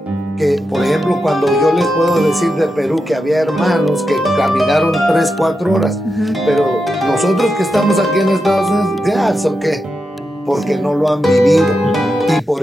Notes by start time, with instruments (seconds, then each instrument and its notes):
0.06 nylon-string guitar G2
0.75 nylon-string guitar G3 B3 D4, bouzouki F4
1.28 bouzouki G4
1.46 nylon-string guitar D3, bouzouki G#4
1.81 bouzouki C5
2.15 nylon-string guitar G3 B3 D4, bouzouki D5
2.85 nylon-string guitar C3
3.48 bouzouki C5
3.55 nylon-string guitar G3 C4 D#4, bouzouki B4
4.08 bouzouki C5
4.25 nylon-string guitar G2, bouzouki D5
4.60 bouzouki D#5
4.94 nylon-string guitar G3 C4 D#4, bouzouki F5
5.65 nylon-string guitar G#2
6.35 nylon-string guitar G#3 C4 D#4, bouzouki F4
6.87 bouzouki G4
6.94 bouzouki F4
7.01 nylon-string guitar D#3, bouzouki G4
7.39 bouzouki G#4
7.74 nylon-string guitar G#3 C4 D#4, bouzouki C5
7.82 bouzouki C5
7.90 bouzouki C5
7.97 bouzouki C5
8.04 bouzouki C5
8.13 bouzouki C5
8.20 bouzouki C5
8.27 bouzouki C5
8.44 nylon-string guitar G2, bouzouki G4
9.14 nylon-string guitar G3 B3 D4
9.84 nylon-string guitar D3
10.54 nylon-string guitar G3 B3 D4
11.24 nylon-string guitar G2, mandolin G4, bouzouki B4
11.57 mandolin G#4, bouzouki C5
11.93 nylon-string guitar D3 B3 D4, mandolin G4, bouzouki B4
12.20 mandolin G4, bouzouki B4
12.28 mandolin F4, bouzouki G#4